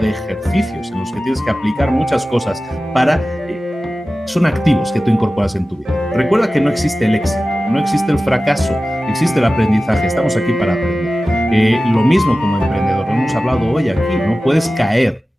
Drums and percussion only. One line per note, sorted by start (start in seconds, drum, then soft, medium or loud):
0.01 frame drum soft
0.45 frame drum medium
1.13 frame drum soft
1.35 frame drum soft
1.80 frame drum medium
2.48 frame drum soft
2.71 frame drum soft
3.16 frame drum medium
3.84 frame drum soft
4.07 frame drum soft
4.52 frame drum medium
5.20 frame drum soft
5.43 frame drum soft
5.88 frame drum medium
6.57 frame drum medium
6.79 frame drum soft
7.24 frame drum medium
7.92 frame drum soft
8.14 frame drum soft
8.59 frame drum medium
9.26 frame drum medium
9.48 frame drum medium
9.93 frame drum medium
10.60 frame drum soft
10.82 frame drum medium
11.27 frame drum medium
11.94 frame drum medium
12.17 frame drum medium
12.62 frame drum medium
13.29 frame drum medium
13.52 frame drum soft
13.97 frame drum medium
14.65 frame drum medium